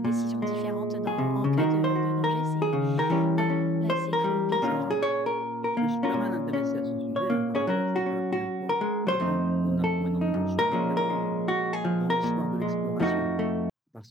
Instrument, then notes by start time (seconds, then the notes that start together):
hollow-body jazz guitar
Already playing: A#3
0.05 A#2
0.42 G#3
1.07 G#4
1.19 C3
1.44 C#3
1.58 D#3 D#4 F#4 A#4
1.84 C5
1.96 F#4
2.24 A#4
2.62 G#4
2.73 C#3
2.98 D#3 A#4
3.10 E3 G3 C#4 G4
3.38 A4
3.50 C#4
3.90 C5
4.13 A#4
4.24 G3
4.52 A#4
4.62 A#2 A#3 C#4 F4
4.91 G#4
5.03 C#5
5.26 A#4
5.64 A#4
5.77 A#3
6.03 C#4 F4 A#4
6.14 A#2
6.53 C#4
7.16 C#5
7.30 A#3
7.55 C#4 G#4 C#5
7.67 F#3 C#4 F#4 A#4
7.96 F#4
8.06 C#4
8.33 F#4
8.69 A#4
8.81 G#3
9.07 F#3 C5
9.20 F2 A3 C4 D#4
9.84 A4
10.21 D#4
10.34 F#2
10.59 A2 A#4
10.72 A#2 F3 G#3 C#4
10.97 A#4
11.10 G#3
11.48 F#4
11.73 G#4
11.85 F3
12.10 A#4
12.23 A#2
12.62 G#3
13.00 F2 F3 A3 D#4 F#4
13.39 A3